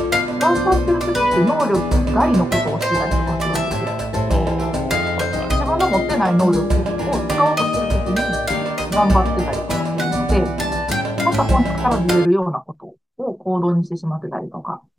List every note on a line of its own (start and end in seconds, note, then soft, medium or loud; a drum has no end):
0.00 0.50 A3 medium
0.00 0.50 D4 medium
0.00 0.51 F4 medium
0.00 0.10 A4 soft
0.00 0.10 C5 soft
0.11 0.68 B2 medium
0.11 0.50 B2 loud
0.11 0.25 F4 medium
0.11 0.26 A4 medium
0.11 0.26 B4 medium
0.11 0.25 D5 medium
0.11 0.20 F5 loud
0.11 pandeiro medium
0.11 tamborim medium
0.11 maracas medium
0.11 surdo medium
0.27 0.40 A4 soft
0.27 0.40 B4 soft
0.27 0.41 D5 soft
0.27 pandeiro soft
0.27 tamborim medium
0.27 maracas soft
0.41 1.01 C5 medium
0.41 muted cavaquinho stroke soft
0.41 pandeiro medium
0.41 tamborim medium
0.54 0.68 F3 medium
0.54 0.80 A3 medium
0.54 0.80 D4 medium
0.54 0.81 F4 medium
0.54 0.85 A4 medium
0.54 0.85 B4 medium
0.54 0.84 D5 medium
0.54 pandeiro medium
0.54 maracas medium
0.54 surdo soft
0.71 1.28 B2 medium
0.71 1.23 B2 medium
0.71 pandeiro medium
0.71 tamborim medium
0.71 maracas medium
0.71 surdo medium
0.86 1.11 A3 medium
0.86 1.12 D4 medium
0.86 1.12 F4 medium
0.86 1.16 A4 soft
0.86 1.14 B4 soft
0.86 1.13 D5 medium
0.86 pandeiro soft
0.86 maracas soft
1.01 1.15 D5 medium
1.01 pandeiro medium
1.01 tamborim medium
1.01 maracas medium
1.13 1.70 B3 medium
1.13 1.70 D4 medium
1.13 1.71 G#4 medium
1.13 1.30 A4 medium
1.13 1.72 B4 medium
1.13 1.30 B4 medium
1.13 1.29 D5 medium
1.13 pandeiro medium
1.13 maracas medium
1.13 surdo soft
1.30 1.88 E3 medium
1.30 1.70 E3 medium
1.30 1.45 E4 medium
1.30 1.46 G#4 medium
1.30 1.46 B4 medium
1.30 1.46 D5 medium
1.30 pandeiro medium
1.30 maracas medium
1.30 surdo medium
1.47 1.60 G#4 soft
1.47 1.60 B4 soft
1.47 1.61 D5 soft
1.47 pandeiro soft
1.47 tamborim medium
1.47 maracas soft
1.60 muted cavaquinho stroke soft
1.60 pandeiro medium
1.60 tamborim medium
1.60 maracas medium
1.73 1.88 E3 loud
1.73 2.00 B3 medium
1.73 2.00 D4 medium
1.73 2.00 G#4 medium
1.73 2.05 G#4 medium
1.73 2.05 B4 medium
1.73 2.04 D5 medium
1.73 pandeiro medium
1.73 maracas medium
1.73 surdo soft
1.91 2.48 B2 medium
1.91 2.30 B2 loud
1.91 pandeiro medium
1.91 tamborim medium
1.91 maracas medium
1.91 surdo loud
2.06 2.32 B3 medium
2.06 2.32 D4 medium
2.06 2.32 G#4 medium
2.06 2.19 G#4 soft
2.06 2.20 B4 soft
2.06 2.20 D5 medium
2.06 pandeiro soft
2.06 tamborim medium
2.06 maracas soft
2.20 2.34 E4 medium
2.20 2.34 G#4 medium
2.20 2.34 B4 medium
2.20 2.32 D5 medium
2.20 pandeiro medium
2.34 2.48 B2 medium
2.34 2.90 E4 medium
2.34 2.90 G4 medium
2.34 2.50 G#4 soft
2.34 2.49 B4 soft
2.34 2.91 C5 medium
2.34 pandeiro medium
2.34 tamborim medium
2.34 maracas medium
2.34 surdo soft
2.51 2.90 A2 loud
2.51 3.08 A3 medium
2.51 2.65 G4 medium
2.51 2.65 C5 medium
2.51 2.60 E5 loud
2.51 2.65 E5 medium
2.51 2.65 A5 medium
2.51 pandeiro medium
2.51 tamborim medium
2.51 maracas medium
2.51 surdo medium
2.66 2.79 C5 soft
2.66 2.79 E5 soft
2.66 2.79 A5 soft
2.66 pandeiro soft
2.66 tamborim medium
2.66 maracas soft
2.79 3.38 C5 medium
2.79 muted cavaquinho stroke soft
2.79 pandeiro medium
2.79 tamborim medium
2.93 3.08 E3 medium
2.93 3.20 E4 medium
2.93 3.21 G4 medium
2.93 3.24 C5 medium
2.93 3.21 C5 medium
2.93 3.24 E5 medium
2.93 3.23 A5 medium
2.93 pandeiro medium
2.93 maracas medium
2.93 surdo soft
3.11 3.68 E3 medium
3.11 3.62 E3 medium
3.11 pandeiro medium
3.11 tamborim medium
3.11 maracas medium
3.11 surdo medium
3.26 3.52 E4 medium
3.26 3.52 G4 medium
3.26 3.52 C5 medium
3.26 3.54 C5 soft
3.26 3.52 E5 soft
3.26 3.51 A5 medium
3.26 pandeiro soft
3.26 maracas soft
3.40 3.55 D5 medium
3.40 pandeiro medium
3.40 tamborim medium
3.40 maracas medium
3.53 3.65 E4 medium
3.53 3.65 G4 medium
3.53 3.65 C5 medium
3.53 3.69 C5 medium
3.53 3.69 E5 medium
3.53 4.12 E5 loud
3.53 3.68 A5 medium
3.53 pandeiro medium
3.53 maracas medium
3.53 surdo soft
3.70 4.10 A2 medium
3.70 4.28 A3 medium
3.70 3.99 E4 medium
3.70 3.84 G4 medium
3.70 3.99 G4 medium
3.70 3.85 C5 medium
3.70 3.99 C5 medium
3.70 3.85 E5 medium
3.70 3.85 A5 medium
3.70 pandeiro medium
3.70 maracas medium
3.70 surdo medium
3.86 3.99 C5 soft
3.86 3.99 E5 soft
3.86 4.00 A5 medium
3.86 pandeiro soft
3.86 tamborim medium
3.86 maracas soft
3.99 muted cavaquinho stroke soft
3.99 pandeiro medium
3.99 tamborim medium
3.99 maracas medium
3.99 surdo soft
4.13 4.28 A2 medium
4.13 4.39 E4 medium
4.13 4.40 G4 medium
4.13 4.40 C5 medium
4.13 4.44 C5 medium
4.13 4.44 E5 medium
4.13 4.43 A5 medium
4.13 pandeiro medium
4.13 maracas medium
4.13 surdo soft
4.30 4.88 E3 soft
4.30 4.69 E3 loud
4.30 pandeiro medium
4.30 tamborim medium
4.30 maracas medium
4.30 surdo loud
4.45 4.71 E4 medium
4.45 4.71 G4 medium
4.45 4.72 C5 medium
4.45 4.58 C5 soft
4.45 4.59 E5 soft
4.45 4.59 A5 soft
4.45 pandeiro soft
4.45 tamborim medium
4.45 maracas soft
4.59 4.73 G4 medium
4.59 4.74 C5 medium
4.59 4.72 E5 medium
4.59 4.71 A5 medium
4.59 pandeiro medium
4.72 4.87 C3 medium
4.72 5.29 D#4 medium
4.72 5.29 G#4 medium
4.72 5.29 C5 medium
4.72 4.89 C5 soft
4.72 4.88 E5 soft
4.72 4.88 A5 soft
4.72 pandeiro medium
4.72 tamborim medium
4.72 maracas medium
4.72 surdo soft
4.89 5.29 F2 loud
4.89 5.47 F3 medium
4.89 5.04 F4 medium
4.89 5.04 G#4 medium
4.89 5.05 C5 medium
4.89 5.04 D#5 medium
4.89 5.19 F5 medium
4.89 pandeiro medium
4.89 tamborim medium
4.89 maracas medium
4.89 surdo medium
5.05 5.18 G#4 soft
5.05 5.19 C5 soft
5.05 5.19 D#5 soft
5.05 pandeiro soft
5.05 tamborim medium
5.05 maracas soft
5.19 5.48 C5 medium
5.19 muted cavaquinho stroke soft
5.19 pandeiro medium
5.19 tamborim medium
5.19 maracas medium
5.33 5.47 C3 medium
5.33 5.60 D#4 medium
5.33 5.60 G#4 medium
5.33 5.64 G#4 medium
5.33 5.63 C5 medium
5.33 5.60 C5 medium
5.33 5.63 D#5 medium
5.33 pandeiro medium
5.33 maracas medium
5.33 surdo soft
5.50 6.07 C3 soft
5.50 6.01 C3 medium
5.50 5.58 D#5 medium
5.50 pandeiro medium
5.50 tamborim medium
5.50 maracas medium
5.50 surdo medium
5.65 5.91 D#4 medium
5.65 5.91 G#4 medium
5.65 5.94 G#4 soft
5.65 5.93 C5 soft
5.65 5.91 C5 medium
5.65 5.92 D#5 soft
5.65 pandeiro soft
5.65 maracas soft
5.79 6.66 F5 medium
5.79 pandeiro medium
5.79 tamborim medium
5.93 6.49 G#3 soft
5.93 6.50 D4 medium
5.93 6.50 F4 medium
5.93 6.09 G#4 medium
5.93 6.08 C5 medium
5.93 6.08 D#5 medium
5.93 pandeiro medium
5.93 maracas medium
5.93 surdo soft
6.10 6.36 A#2 medium
6.10 6.67 A#2 medium
6.10 6.24 D4 medium
6.10 6.24 A#4 medium
6.10 6.24 D5 medium
6.10 6.24 G#5 medium
6.10 pandeiro medium
6.10 maracas medium
6.10 surdo medium
6.25 6.38 A#4 soft
6.25 6.38 D5 soft
6.25 6.39 G#5 medium
6.25 pandeiro soft
6.25 tamborim medium
6.25 maracas soft
6.39 6.67 G3 medium
6.39 muted cavaquinho stroke soft
6.39 pandeiro medium
6.39 tamborim medium
6.39 maracas medium
6.52 6.79 G#3 medium
6.52 6.80 D4 medium
6.52 6.80 F4 medium
6.52 6.84 A#4 medium
6.52 6.83 D5 medium
6.52 6.82 G#5 medium
6.52 pandeiro medium
6.52 maracas medium
6.52 surdo soft
6.70 6.97 F3 medium
6.70 7.27 F3 soft
6.70 pandeiro medium
6.70 tamborim medium
6.70 maracas medium
6.70 surdo loud
6.85 7.11 G#3 medium
6.85 7.11 D4 soft
6.85 7.11 F4 medium
6.85 6.98 A#4 soft
6.85 6.99 D5 soft
6.85 6.99 G#5 medium
6.85 pandeiro soft
6.85 tamborim medium
6.85 maracas soft
6.98 7.27 E3 medium
6.98 7.13 D4 medium
6.98 7.13 A#4 medium
6.98 7.12 D5 medium
6.98 7.11 G#5 medium
6.98 pandeiro medium
7.12 7.58 A#3 medium
7.12 7.69 D4 medium
7.12 7.59 G4 medium
7.12 7.29 A#4 soft
7.12 7.28 D5 soft
7.12 7.27 G#5 soft
7.12 pandeiro medium
7.12 tamborim medium
7.12 maracas medium
7.12 surdo soft
7.30 7.87 D#3 medium
7.30 7.68 D#3 loud
7.30 7.44 D4 medium
7.30 7.44 G4 medium
7.30 7.57 D5 medium
7.30 7.44 D5 medium
7.30 7.44 D#5 medium
7.30 pandeiro medium
7.30 tamborim medium
7.30 maracas medium
7.30 surdo medium
7.45 7.58 G4 soft
7.45 7.59 D5 soft
7.45 7.58 D#5 soft
7.45 pandeiro soft
7.45 tamborim medium
7.45 maracas soft
7.57 8.00 A#3 medium
7.57 8.00 G4 medium
7.57 8.14 D#5 medium
7.57 muted cavaquinho stroke soft
7.57 pandeiro medium
7.57 tamborim medium
7.57 maracas medium
7.72 7.87 A#2 medium
7.72 8.03 G4 medium
7.72 8.02 D5 medium
7.72 8.03 D#5 medium
7.72 pandeiro medium
7.72 maracas medium
7.72 surdo soft
7.90 8.47 A#2 soft
7.90 8.41 A#2 medium
7.90 pandeiro medium
7.90 tamborim medium
7.90 maracas medium
7.90 surdo medium
8.05 8.45 A#3 medium
8.05 8.45 D4 medium
8.05 8.46 G4 medium
8.05 8.33 G4 soft
8.05 8.31 D5 soft
8.05 8.32 D#5 soft
8.05 pandeiro soft
8.05 maracas soft
8.16 8.47 G5 medium
8.16 pandeiro medium
8.16 tamborim medium
8.16 maracas medium
8.32 8.48 G4 soft
8.32 8.47 D5 medium
8.32 8.48 D#5 medium
8.32 pandeiro medium
8.32 maracas medium
8.32 surdo soft
8.48 9.06 D#3 medium
8.48 8.88 D#3 loud
8.48 8.90 A#3 medium
8.48 8.63 D4 medium
8.48 8.90 D4 medium
8.48 8.64 G4 medium
8.48 8.90 G4 medium
8.48 8.64 D#5 medium
8.48 8.79 F5 medium
8.48 pandeiro medium
8.48 maracas medium
8.48 surdo medium
8.52 8.64 D5 medium
8.65 8.78 G4 soft
8.65 8.79 D5 soft
8.65 8.78 D#5 soft
8.65 pandeiro soft
8.65 tamborim medium
8.65 maracas soft
8.78 8.83 D#5 medium
8.78 muted cavaquinho stroke soft
8.78 pandeiro medium
8.78 tamborim medium
8.78 surdo soft
8.92 9.06 D#3 loud
8.92 9.19 A#3 medium
8.92 9.19 D4 medium
8.92 9.19 G4 medium
8.92 9.23 G4 medium
8.92 9.22 D5 medium
8.92 9.35 D5 medium
8.92 9.23 D#5 medium
8.92 pandeiro medium
8.92 maracas medium
8.92 surdo soft
9.09 9.66 A#2 soft
9.09 9.48 A#2 loud
9.09 pandeiro medium
9.09 tamborim medium
9.09 maracas medium
9.09 surdo loud
9.24 9.65 A#3 medium
9.24 9.65 D4 medium
9.24 9.65 G4 medium
9.24 9.38 G4 soft
9.24 9.39 D5 soft
9.24 9.39 D#5 soft
9.24 pandeiro soft
9.24 tamborim medium
9.24 maracas soft
9.38 9.53 D4 medium
9.38 9.53 G4 medium
9.38 9.51 D5 medium
9.38 9.52 D#5 medium
9.38 pandeiro medium
9.52 9.66 A#2 medium
9.52 9.68 G4 soft
9.52 9.67 D5 medium
9.52 9.68 D#5 soft
9.52 pandeiro medium
9.52 tamborim medium
9.52 maracas medium
9.52 surdo soft
9.69 10.26 E3 medium
9.69 10.08 E3 loud
9.69 9.87 B3 medium
9.69 9.87 D4 medium
9.69 9.83 E4 medium
9.69 9.87 G4 medium
9.69 9.84 G4 medium
9.69 9.84 B4 medium
9.69 9.84 D5 medium
9.69 9.79 E5 medium
9.69 pandeiro medium
9.69 tamborim medium
9.69 maracas medium
9.69 surdo medium
9.85 9.97 G4 soft
9.85 9.97 B4 soft
9.85 9.98 D5 soft
9.85 pandeiro soft
9.85 tamborim medium
9.85 maracas soft
9.98 10.24 B3 medium
9.98 10.24 D4 medium
9.98 10.24 G4 medium
9.98 10.55 F#5 medium
9.98 muted cavaquinho stroke soft
9.98 pandeiro medium
9.98 tamborim medium
10.12 10.26 B2 medium
10.12 10.43 G4 medium
10.12 10.42 B4 medium
10.12 10.42 D5 medium
10.12 pandeiro medium
10.12 maracas medium
10.12 surdo soft
10.29 10.86 B2 medium
10.29 10.80 E3 medium
10.29 10.46 B3 medium
10.29 10.47 D4 medium
10.29 10.47 G4 medium
10.29 pandeiro medium
10.29 tamborim medium
10.29 maracas medium
10.29 surdo medium
10.44 10.73 G4 soft
10.44 10.72 B4 soft
10.44 10.70 D5 medium
10.44 pandeiro soft
10.44 maracas soft
10.58 10.76 B3 medium
10.58 10.76 D4 medium
10.58 10.76 G4 medium
10.58 10.87 A5 medium
10.58 pandeiro medium
10.58 tamborim medium
10.72 10.88 G4 medium
10.72 10.87 B4 medium
10.72 10.87 D5 medium
10.72 pandeiro medium
10.72 maracas medium
10.72 surdo soft
10.88 11.46 A2 medium
10.88 11.27 A2 loud
10.88 11.14 G3 medium
10.88 11.14 C#4 medium
10.88 11.02 E4 medium
10.88 11.15 E4 medium
10.88 11.03 A4 medium
10.88 11.03 C#5 medium
10.88 11.03 G5 medium
10.88 10.99 G5 loud
10.88 pandeiro medium
10.88 maracas medium
10.88 surdo medium
11.04 11.17 A4 soft
11.04 11.17 C#5 soft
11.04 11.17 G5 soft
11.04 pandeiro soft
11.04 tamborim medium
11.04 maracas soft
11.17 11.43 G3 medium
11.17 11.43 C#4 medium
11.17 11.44 E4 medium
11.17 11.33 F5 medium
11.17 muted cavaquinho stroke soft
11.17 pandeiro medium
11.17 tamborim medium
11.31 11.46 A2 loud
11.31 11.62 A4 medium
11.31 11.62 C#5 medium
11.31 11.76 E5 medium
11.31 11.61 G5 medium
11.31 pandeiro medium
11.31 maracas medium
11.31 surdo soft
11.47 12.05 E3 soft
11.47 11.87 E3 loud
11.47 11.58 G3 medium
11.47 11.59 C#4 soft
11.47 11.59 E4 soft
11.47 pandeiro medium
11.47 tamborim medium
11.47 maracas medium
11.47 surdo loud
11.64 12.04 G3 medium
11.64 12.04 C#4 medium
11.64 12.04 E4 medium
11.64 11.77 A4 soft
11.64 11.78 C#5 soft
11.64 11.78 G5 medium
11.64 pandeiro soft
11.64 tamborim medium
11.64 maracas soft
11.77 11.92 E4 medium
11.77 11.92 A4 medium
11.77 11.91 C#5 medium
11.77 11.90 G5 medium
11.77 pandeiro medium
11.91 12.05 E3 medium
11.91 12.07 A4 soft
11.91 12.07 C#5 soft
11.91 12.06 G5 medium
11.91 pandeiro medium
11.91 tamborim medium
11.91 maracas medium
11.91 surdo soft
12.08 12.26 D3 medium
12.08 12.26 D3 loud
12.08 12.26 C4 medium
12.08 12.22 F4 medium
12.08 12.26 F4 medium
12.08 12.22 A4 medium
12.08 12.26 A4 medium
12.08 12.23 C5 medium
12.08 12.22 D5 medium
12.08 12.26 F5 loud
12.08 pandeiro medium
12.08 tamborim medium
12.08 maracas medium
12.08 surdo medium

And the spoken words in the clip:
頑張ってる時って能力外のことをしてたりとかするんです。おー、はいはい。自分の持ってない能力を使おうとしてる時にうん。頑張ってたりとかするので、うん。また本質からずれるようなことを行動にしてしまってたりとか